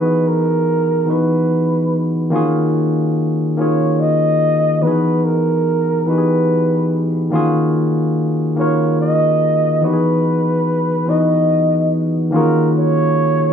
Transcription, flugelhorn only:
0.00 0.29 B4 medium
0.27 1.09 A#4 medium
1.11 1.99 B4 medium
3.60 4.01 C#5 medium
4.00 4.84 D#5 loud
4.82 5.26 B4 medium
5.24 6.09 A#4 medium
6.08 7.01 B4 medium
8.59 8.97 C#5 medium
9.01 9.87 D#5 medium
9.85 11.11 B4 medium
11.10 12.02 D#5 medium
12.35 12.73 A#4 medium
12.78 13.53 C#5 medium

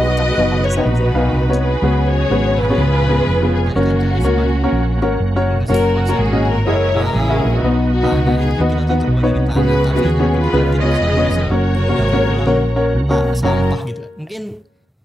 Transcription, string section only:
0.00 0.82 F#4 medium
0.00 0.81 B4 medium
0.00 0.65 D#5 loud
0.63 0.84 C#5 loud
0.82 1.78 D#4 medium
0.82 1.62 F#4 medium
0.82 1.59 B4 loud
1.61 2.10 F#4 medium
1.61 2.10 G#4 medium
1.61 2.07 B4 loud
2.09 2.75 F#4 medium
2.09 2.58 G#4 medium
2.09 2.58 C#5 loud
2.57 3.53 F4 medium
2.57 3.53 G#4 medium
2.57 3.55 B4 loud
3.55 3.75 G#4 medium
3.75 5.18 A#3 medium
3.75 5.17 C#4 medium
3.75 5.17 F#4 loud
5.69 6.63 C#4 medium
5.69 6.63 F#4 medium
5.69 6.06 A#4 loud
6.08 6.17 A#4 loud
6.17 6.47 G#4 loud
6.47 6.66 A#4 loud
6.66 7.14 E4 medium
6.66 7.03 A#4 medium
6.66 7.05 C#5 loud
7.04 7.14 A#4 medium
7.14 7.60 C#4 medium
7.14 7.60 E4 medium
7.14 7.53 G#4 loud
7.52 7.91 B3 medium
7.52 7.91 D#4 medium
7.52 7.89 F#4 medium
7.90 8.59 B3 medium
7.90 8.59 D#4 medium
7.90 8.36 F#4 loud
8.39 8.58 G#4 medium
8.59 9.53 B3 medium
8.59 9.53 D#4 medium
8.59 9.08 F#4 medium
9.56 10.49 F#4 medium
9.56 10.03 G#4 medium
9.56 9.92 B4 loud
9.94 10.04 B4 medium
10.04 10.33 G#4 medium
10.33 11.27 F4 medium
10.33 10.81 G#4 medium
10.33 10.81 B4 loud
10.80 11.46 G#4 medium
10.80 11.46 B4 medium
10.80 11.49 D#5 loud
11.49 12.91 F#4 medium
11.49 12.91 A#4 medium
11.49 12.94 C#5 loud
13.43 13.70 A#4 medium

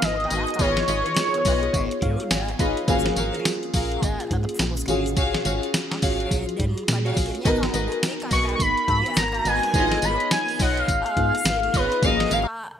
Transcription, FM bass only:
0.03 0.27 G#1 medium
0.31 0.46 G#1 medium
0.59 0.83 G#1 loud
0.88 1.03 G#1 loud
1.45 1.69 B1 loud
1.74 1.89 G#1 loud
2.02 2.17 G#2 loud
2.31 2.55 G#1 loud
2.59 2.74 G#1 medium
2.88 3.12 G#1 loud
3.16 3.31 G#1 loud
3.74 3.98 A#1 medium
4.02 4.17 G#1 loud
4.31 4.46 G#2 loud
4.59 4.84 A#1 loud
4.88 5.36 G#1 loud
5.45 5.60 G#1 loud
6.03 6.27 G#1 medium
6.31 6.46 A#1 loud
6.60 6.74 G#2 loud
6.88 7.12 A#2 loud
7.17 7.32 A#1 loud
7.45 7.69 G#1 loud
7.74 7.89 G#1 loud
8.31 8.55 B1 loud
8.60 8.75 G#1 medium
8.88 9.03 G#2 loud
9.16 9.41 G#1 medium
9.45 9.60 G#1 loud
9.74 9.98 G#1 loud
10.02 10.17 G#1 loud
10.60 10.84 B1 medium
10.88 11.03 G#1 loud
11.17 11.32 G#2 loud
11.45 11.69 G#1 medium
11.74 11.89 G#1 loud
12.03 12.27 G#1 loud
12.31 12.46 G#1 loud

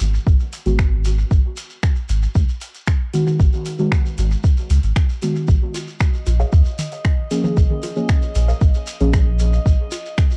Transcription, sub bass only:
0.01 0.18 G#1 medium
0.27 0.35 G#1 loud
0.66 1.24 G#1 loud
1.31 1.40 G#1 loud
2.09 2.27 G#1 medium
2.35 2.44 C#2 medium
3.40 3.48 G#1 loud
4.18 4.36 G#1 medium
4.70 4.79 C#2 loud
4.83 4.92 G#1 medium
5.48 5.57 A#1 loud
6.27 6.44 A#1 medium
6.53 6.61 D#2 medium
7.57 7.66 A#1 loud
8.35 8.53 A#1 medium
8.61 8.70 A#1 loud
9.01 9.59 A#1 medium
9.66 9.75 A#1 medium

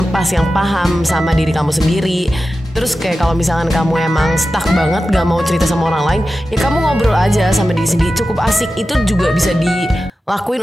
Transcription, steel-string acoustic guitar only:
0.00 0.32 B2 medium
0.00 0.35 F#3 medium
0.00 0.35 B3 medium
0.00 0.35 D#4 medium
0.00 0.36 F#4 medium
0.37 1.28 F#2 medium
0.84 1.08 F#3 medium
0.84 1.08 B3 medium
0.84 1.08 D#4 medium
0.84 1.07 F#4 medium
1.08 1.32 D#4 soft
1.08 1.31 F#4 medium
1.32 2.23 E2 medium
1.79 2.02 E3 medium
1.79 2.03 G#3 medium
1.79 2.03 B3 medium
1.79 2.01 E4 medium
2.02 2.27 B3 soft
2.02 2.26 E4 medium
2.27 3.18 B2 medium
2.75 2.98 E3 medium
2.75 2.98 G#3 medium
2.75 2.99 B3 medium
2.75 2.97 E4 medium
2.98 3.23 B3 soft
2.98 3.21 E4 medium
3.22 4.13 B2 medium
3.70 3.93 F#3 medium
3.70 3.94 B3 medium
3.70 3.94 D#4 medium
3.70 3.92 F#4 medium
3.94 4.17 F#4 medium
4.17 5.08 F#2 medium
4.65 4.88 F#3 medium
4.65 4.89 B3 medium
4.65 4.89 D#4 medium
4.65 4.87 F#4 medium
4.88 5.12 F#4 medium
5.13 6.04 E2 medium
5.60 5.84 E3 medium
5.60 5.84 G#3 medium
5.60 5.84 B3 medium
5.60 5.83 E4 medium
5.85 6.09 B3 soft
5.85 6.08 E4 medium
6.09 6.99 B2 medium
6.56 7.02 E3 medium
6.56 7.02 G#3 medium
6.56 7.03 B3 medium
6.56 7.03 E4 medium
7.04 7.95 A2 medium
7.51 7.97 E3 medium
7.51 7.97 B3 medium
7.51 7.98 C#4 medium
7.51 7.98 E4 medium
7.99 8.45 G#2 medium
8.47 8.92 A2 medium
8.95 9.85 B2 medium
9.41 9.65 F#3 medium
9.41 9.65 B3 medium
9.41 9.66 D#4 medium
9.41 9.64 F#4 medium
9.65 9.90 D#4 soft
9.65 9.88 F#4 medium
9.89 10.10 F#2 medium

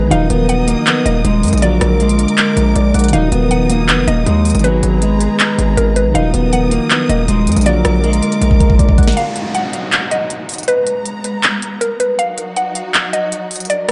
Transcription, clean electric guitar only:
0.11 0.28 D#4 loud
0.30 0.66 B3 medium
0.67 0.84 A#3 medium
0.87 1.04 B3 medium
1.06 1.22 A#3 medium
1.24 1.60 G#3 medium
1.62 1.98 F#3 loud
2.00 3.09 G#3 medium
3.13 3.30 D#4 loud
3.32 3.67 B3 medium
3.70 3.87 A#3 medium
3.88 4.05 B3 medium
4.07 4.24 A#3 medium
4.27 4.62 G#3 medium
4.64 5.00 F#3 loud
5.02 6.11 G#3 medium
6.14 6.31 D#4 loud
6.34 6.69 B3 medium
6.71 6.88 A#3 medium
6.91 7.07 B3 medium
7.09 7.26 A#3 medium
7.28 7.64 G#3 medium
7.66 8.01 F#3 loud
8.04 9.13 G#3 medium

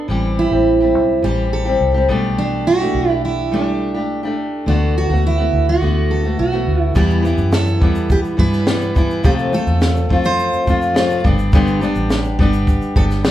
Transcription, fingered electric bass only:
0.09 0.48 A1 medium
0.51 0.95 A1 medium
0.95 1.21 B1 medium
1.24 1.77 A1 medium
1.81 2.07 C2 medium
2.09 2.91 B1 medium
2.95 4.63 B1 medium
4.67 5.06 D2 medium
5.10 5.49 D2 medium
5.53 5.80 D2 medium
5.82 6.35 D2 medium
6.39 6.65 B1 medium
6.67 6.94 D2 medium
6.96 7.35 E2 medium
7.38 7.81 F#2 medium
7.81 8.21 E2 medium
8.39 9.24 G2 medium
9.24 9.64 F2 medium
9.67 10.07 E2 medium
10.10 10.50 F2 medium
10.67 11.26 F2 medium
11.25 11.92 G1 medium
11.96 12.35 A1 medium
12.38 12.78 G1 medium
12.96 13.30 G1 medium

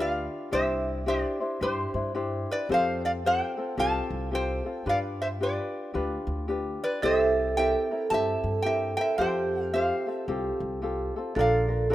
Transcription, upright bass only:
0.00 0.26 D2 medium
0.52 1.23 C2 medium
1.61 1.83 G2 medium
1.94 2.43 G2 medium
2.69 3.40 F2 medium
3.78 3.99 C2 medium
4.10 4.59 C2 medium
4.86 5.57 G2 medium
5.95 6.16 D2 medium
6.27 6.76 D2 medium
7.03 7.74 C2 medium
8.11 8.33 G2 medium
8.44 8.93 G2 medium
9.19 9.89 F2 medium
10.28 10.49 C2 medium
10.60 11.09 C2 medium
11.36 11.94 A#1 loud

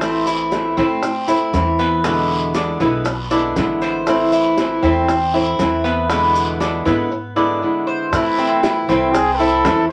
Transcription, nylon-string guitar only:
0.01 0.51 E3 medium
0.01 0.51 A3 medium
0.01 0.52 C4 medium
0.01 0.52 E4 medium
0.52 0.77 E3 soft
0.52 0.77 A3 soft
0.52 0.77 C4 soft
0.52 0.76 E4 soft
0.77 1.02 A3 medium
0.77 1.02 C4 medium
0.77 1.02 E4 medium
1.03 muted nylon-string guitar stroke medium
1.28 1.53 A3 medium
1.28 1.53 C4 medium
1.28 1.52 E4 medium
1.53 2.03 E3 medium
1.53 2.04 A3 soft
1.53 2.04 C4 medium
1.53 2.04 E4 medium
2.04 2.54 B2 medium
2.04 2.54 D3 medium
2.04 2.55 G#3 medium
2.04 2.55 B3 medium
2.04 2.55 E4 medium
2.55 2.79 D3 soft
2.55 2.80 G#3 medium
2.55 2.80 B3 soft
2.55 2.79 E4 soft
2.81 3.05 D3 medium
2.81 3.06 G#3 medium
2.81 3.05 B3 medium
2.81 3.05 E4 medium
3.06 muted nylon-string guitar stroke medium
3.31 3.55 D3 medium
3.31 3.56 G#3 medium
3.31 3.56 B3 medium
3.31 3.55 E4 medium
3.57 4.06 D3 soft
3.57 4.07 G#3 soft
3.57 4.07 B3 medium
3.57 4.07 E4 medium
4.07 4.56 E3 medium
4.07 4.57 A3 medium
4.07 4.58 C4 medium
4.07 4.58 E4 medium
4.57 4.82 E3 soft
4.57 4.83 A3 soft
4.57 4.83 C4 soft
4.57 4.82 E4 medium
4.83 5.08 A3 medium
4.83 5.08 C4 medium
4.83 5.08 E4 medium
5.09 muted nylon-string guitar stroke medium
5.34 5.59 A3 medium
5.34 5.59 C4 medium
5.34 5.58 E4 medium
5.59 6.09 E3 soft
5.59 6.09 A3 medium
5.59 6.10 C4 medium
5.59 6.10 E4 medium
6.10 6.60 B2 medium
6.10 6.59 D3 medium
6.10 6.60 G#3 medium
6.10 6.60 B3 medium
6.10 6.61 E4 medium
6.60 6.85 D3 soft
6.60 6.85 G#3 medium
6.60 6.85 B3 medium
6.60 6.85 E4 medium
6.86 7.10 D3 medium
6.86 7.11 G#3 medium
6.86 7.11 B3 medium
6.86 7.10 E4 medium
7.11 muted nylon-string guitar stroke medium
7.36 7.61 D3 medium
7.36 7.62 G#3 medium
7.36 7.61 B3 medium
7.36 7.61 E4 medium
7.62 8.12 D3 medium
7.62 8.12 G#3 soft
7.62 8.12 B3 medium
7.62 8.13 E4 medium
8.13 9.14 E3 medium
8.13 8.88 A3 medium
8.13 8.89 C4 medium
8.13 8.89 E4 medium
8.89 9.14 A3 medium
8.89 9.14 C4 medium
8.89 9.13 E4 medium
9.15 muted nylon-string guitar stroke medium
9.39 9.64 A3 medium
9.39 9.64 C4 medium
9.39 9.64 E4 medium
9.64 9.93 E3 medium
9.64 9.93 A3 medium
9.64 9.93 C4 medium
9.64 9.93 E4 medium

